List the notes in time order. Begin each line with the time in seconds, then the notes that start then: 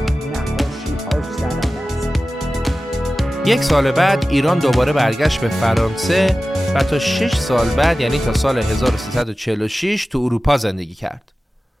Already playing: D3 A3 E4 F#4 A4 D5 E5 F#5 D6
0.08 D2, kick, closed hi-hat
0.21 closed hi-hat
0.34 D1, closed hi-hat
0.47 D1, closed hi-hat
0.60 D2 D3 A3 E4 F#4 D5, kick, snare, clap, closed hi-hat
0.86 D1, closed hi-hat
0.99 closed hi-hat
1.11 E2 G#3 B3 E4 G#4 B4 E5 B5, kick, closed hi-hat
1.24 closed hi-hat
1.37 E1, closed hi-hat
1.50 E1, closed hi-hat
1.63 E2 G#4, kick, snare, clap, closed hi-hat
1.89 E1, closed hi-hat
2.02 E1, closed hi-hat
2.15 E2 B4, kick, closed hi-hat
2.28 closed hi-hat
2.41 E1, closed hi-hat
2.54 E1, closed hi-hat
2.66 E2 G#3 B3 E4 B4, kick, snare, clap, closed hi-hat
2.92 E1, closed hi-hat
3.05 closed hi-hat
3.18 C#2 F3 G#3 C#4 G#4 C#5 F5 C#6, kick, closed hi-hat
3.32 closed hi-hat
3.44 C#3, closed hi-hat
3.57 C#3, closed hi-hat
3.70 C#2 C#5, kick, snare, clap, closed hi-hat
3.96 C#3, closed hi-hat
4.09 C#3, closed hi-hat
4.22 C#2, kick, closed hi-hat
4.36 closed hi-hat
4.48 C#3, closed hi-hat
4.60 C#3, closed hi-hat
4.74 C#2 F3 G#3 C#4 G#4, kick, snare, clap, closed hi-hat
4.87 closed hi-hat
4.99 C#3, closed hi-hat
5.12 closed hi-hat
5.25 F#1 A3 F#4 C#5 F#5 G#5, kick, closed hi-hat
5.38 closed hi-hat
5.51 F#2, open hi-hat
5.64 F#2, closed hi-hat
5.77 F#1 A4, kick, snare, clap, closed hi-hat
6.03 F#2, open hi-hat
6.16 F#2, closed hi-hat
6.28 F#1 C#5, kick, closed hi-hat
6.42 closed hi-hat
6.55 F#2, open hi-hat
6.67 F#2, closed hi-hat
6.80 F#1 A3 F#4 G#4 C#5, kick, snare, clap, closed hi-hat
7.06 F#2, open hi-hat
7.19 closed hi-hat
7.32 D2 D3 A3 E4 F#4 B4 D5 E5 D6, kick, closed hi-hat
7.45 closed hi-hat
7.58 D1, open hi-hat
7.71 D1, closed hi-hat
7.83 D2 A4, kick, snare, clap, closed hi-hat
8.10 D1, open hi-hat
8.23 D1, closed hi-hat
8.35 D2, kick, closed hi-hat
8.49 closed hi-hat
8.61 D1, open hi-hat
8.74 D1, closed hi-hat
8.87 D2 D3 A3 E4 F#4 D5, kick, snare, clap, closed hi-hat
9.13 D1, open hi-hat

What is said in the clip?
نقاشی هاش زنان است. یک سال بعد ایران دوباره برگشت به فرانسه و تا شش سال بعد یعنی تا سال 1346 تو اروپا زندگی کرد.